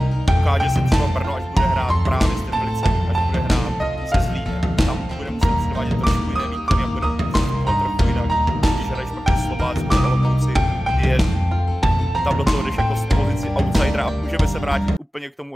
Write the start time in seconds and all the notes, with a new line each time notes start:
Already playing: C2 G3 A#3 D#4 A#4
0.00 D#4 A#4
0.11 A#3 D#4 A#4
0.28 F2 F3 A3 C4 F4 A4 G5, kick, floor tom
0.60 C2 F3 C4 F4 A4 G5
0.76 floor tom
0.92 F2 F3 A3 C4 F4 A4 A5, kick, snare, clap
1.24 F4
1.40 C4 F4 A4
1.56 F2 A3 A#5, kick, floor tom
1.73 C4 F4 A4
1.89 F2 F3 C4 F4 A4 C6
2.05 floor tom
2.20 D2 F3 A3 C4 F4 A4, kick, snare, clap
2.52 A2 F3 C4 F4 A5
2.57 A4
2.69 C4 F4 A4
2.83 F2 F3 A3 C4 A5, kick, floor tom
2.87 F4 A4
3.15 F3 C4 A5
3.20 F4 A4
3.34 floor tom
3.49 C2 F3 A3 C4 F4 A4, kick, snare, clap
3.80 F4 D#5
3.98 C4 F4 A4
4.12 F3 A3 F5, kick, floor tom
4.29 C4 F4 A4
4.46 F3 C4 F4 A4
4.63 floor tom
4.78 F2 F3 A3 C4 F4 A4, kick, snare, clap
5.09 F2 F3 C4 F4 A4
5.25 D#2 C4 F4 A4
5.41 D#2 D#3 G3 A#3 D#4 A#4 A#5, kick, floor tom
5.73 A#1 G3 A#3 D#4 A#4
5.91 floor tom
6.03 D#2 D#3 G3 A#3 D6, kick, snare
6.08 A#3 D#4 A#4, clap
6.36 G4 D#6
6.54 A#3 D#4 A#4
6.68 D#2 A#3 D6, kick, floor tom
6.85 A#3 D#4 A#4
7.01 D#2 G3 A#3 D#4 A#4 D#6
7.19 floor tom
7.34 C2 D#3 G3 A#3 D#4 A#4 C6, kick, snare, clap
7.66 G2 G3 A#3 D#4 A#4 A#5
7.82 A#3 D#4 A#4
7.99 D#2 D#3 G3 A#3 D#4 A#4, kick, floor tom
8.30 G3 A#3 D#4 A#4 A#5
8.47 floor tom
8.63 A#1 D#3 G3 A#3 D#4 A#4 A5, kick, snare, clap
8.95 G4
9.11 A#3 D#4 A#4
9.26 D#3 A#3 G5, kick, floor tom
9.43 A#3 D#4 A#4
9.59 D#3 G3 A#3 D#4 A#4
9.76 floor tom
9.90 C2 D#3 G3 A#3 D#4 A#4 D6, kick, snare, clap
9.97 D#6
10.04 D6
10.23 G3 A#3 D#4 A#4
10.39 A#3 D#4 A#4
10.55 F2 F3 A3 C4 F4 A4 G5, kick, floor tom
10.86 C2 F3 C4 F4 G5
10.90 A4
11.03 floor tom
11.19 F2 F3 A3 C4 F4 A4, kick, snare, clap
11.51 F4
11.67 C4 F4 A4
11.83 F2 A3 A5, kick, floor tom
11.99 C4 F4 A4
12.15 F2 F3 C4 F4 C5 A#5
12.31 floor tom
12.47 D2 F3 A3 C4 F4 A4 C6, kick, snare, clap
12.78 A2 F3 C4 F4 A4 G5
12.94 C4 F4 A4
13.10 G2 D3 G3 A#3 D4 A#4, kick, floor tom
13.42 G3 A#3 D4 A#4
13.59 floor tom
13.74 D2 G2 D3 G3 A#3 D4 A#4, kick, snare, clap
14.08 G4
14.23 G3 A#3 D4 A#4
14.39 G3 A#3, kick, floor tom
14.55 G3 A#3 D4 A#4
14.71 G3 A#3 D4 A#4
14.88 floor tom